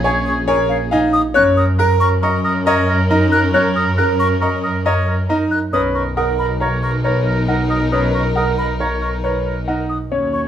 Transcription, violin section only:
0.00 1.09 C#4 loud
0.00 1.10 G#4 medium
1.36 5.47 C#4 loud
1.36 5.47 A#4 medium
5.72 9.85 D#4 medium
5.72 9.85 A#4 medium
10.12 10.48 C#4 medium
10.12 10.48 F#4 medium

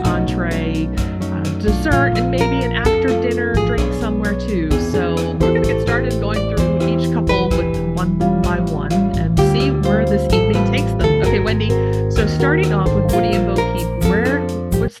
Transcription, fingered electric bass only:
0.05 0.26 B1 medium
0.28 0.94 B1 medium
0.97 1.63 F#2 medium
1.68 1.89 B1 medium
1.91 2.12 A#1 medium
2.13 2.79 A#1 loud
2.85 3.50 F2 medium
3.54 3.76 A1 medium
3.78 3.99 B1 medium
4.00 4.66 B1 medium
4.71 5.36 E2 medium
5.40 5.62 E2 medium
5.64 5.85 A1 medium
5.87 6.53 A1 medium
6.57 7.23 E2 medium
7.27 7.48 F1 medium
7.51 7.72 E1 medium
7.74 8.39 E1 loud
8.44 9.09 A1 medium
9.14 9.35 A1 medium
9.37 9.58 D2 medium
9.60 10.26 D2 medium
10.30 10.95 A1 medium
11.00 11.22 D2 medium
11.24 11.45 G#1 loud
11.47 12.12 G#1 medium
12.16 12.82 D#2 medium
12.86 13.07 G#1 medium
13.10 13.31 A#1 medium
13.32 13.98 A#1 medium
14.03 14.68 F2 medium
14.72 14.89 A1 medium

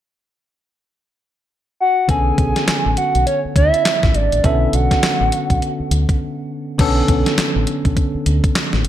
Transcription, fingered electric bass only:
2.09 2.31 B1 loud
2.38 2.51 B1 loud
2.68 muted fingered electric bass stroke soft
2.86 2.94 A1 medium
3.15 3.24 B1 medium
3.45 muted fingered electric bass stroke soft
3.56 3.69 D2 medium
4.03 4.12 A1 medium
4.15 4.28 G#1 medium
4.33 4.41 A1 medium
4.44 4.66 B1 loud
4.73 4.87 B1 loud
5.03 muted fingered electric bass stroke soft
5.21 5.29 A1 medium
5.50 5.59 B1 medium
5.80 muted fingered electric bass stroke soft
5.91 6.04 D2 medium
6.79 7.01 B1 loud
7.09 7.22 B1 loud
7.38 muted fingered electric bass stroke soft
7.56 7.64 A1 medium
7.85 7.94 B1 medium
8.15 muted fingered electric bass stroke soft
8.26 8.39 D2 medium
8.73 8.82 A1 medium
8.85 8.88 G#1 medium

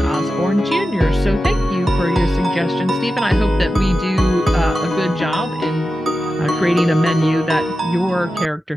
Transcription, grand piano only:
0.00 0.25 C#4 loud
0.00 0.26 E4 medium
0.00 0.26 G#4 loud
0.29 0.49 C#4 medium
0.29 0.49 E4 medium
0.29 0.50 G#4 medium
0.58 0.78 C#4 medium
0.58 0.78 E4 medium
0.58 0.78 G#4 medium
1.00 1.41 C#4 medium
1.00 1.41 F#4 medium
1.00 1.41 A#4 loud
1.44 1.84 C#4 medium
1.44 1.84 F#4 medium
1.44 1.84 A#4 medium
1.87 2.14 C#4 medium
1.87 2.14 F#4 medium
1.87 2.14 A#4 medium
2.16 2.56 C#4 loud
2.16 2.56 F#4 medium
2.16 2.56 A#4 loud
2.60 2.80 C#4 medium
2.60 2.80 F#4 medium
2.60 2.80 A#4 medium
2.89 3.09 C#4 medium
2.89 3.09 F#4 medium
2.89 3.09 A#4 medium
3.31 3.72 D#4 medium
3.31 3.72 G#4 medium
3.31 3.72 B4 loud
3.75 4.14 D#4 medium
3.75 4.15 G#4 medium
3.75 4.15 B4 medium
4.17 4.44 D#4 medium
4.17 4.44 G#4 medium
4.17 4.45 B4 medium
4.46 4.87 D#4 medium
4.46 4.87 G#4 medium
4.46 4.87 B4 loud
4.90 5.11 D#4 medium
4.90 5.11 G#4 medium
4.90 5.11 B4 medium
5.19 5.40 D#4 medium
5.19 5.40 G#4 medium
5.19 5.40 B4 medium
5.62 6.02 D#4 medium
5.62 6.02 F#4 medium
5.62 6.03 A#4 loud
6.06 6.45 D#4 medium
6.06 6.45 F#4 medium
6.06 6.45 A#4 medium
6.48 6.75 D#4 medium
6.48 6.75 F#4 medium
6.48 6.75 A#4 medium
6.77 7.18 D#4 loud
6.77 7.18 F#4 medium
6.77 7.18 A#4 loud
7.21 7.42 D#4 medium
7.21 7.42 F#4 medium
7.21 7.42 A#4 medium
7.50 7.70 D#4 medium
7.50 7.71 F#4 medium
7.50 7.71 A#4 medium

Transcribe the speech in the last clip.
Osburn Jr. So thank you for your suggestion, Stephen. I hope that we do uh, a good job in uh, creating a menu that your character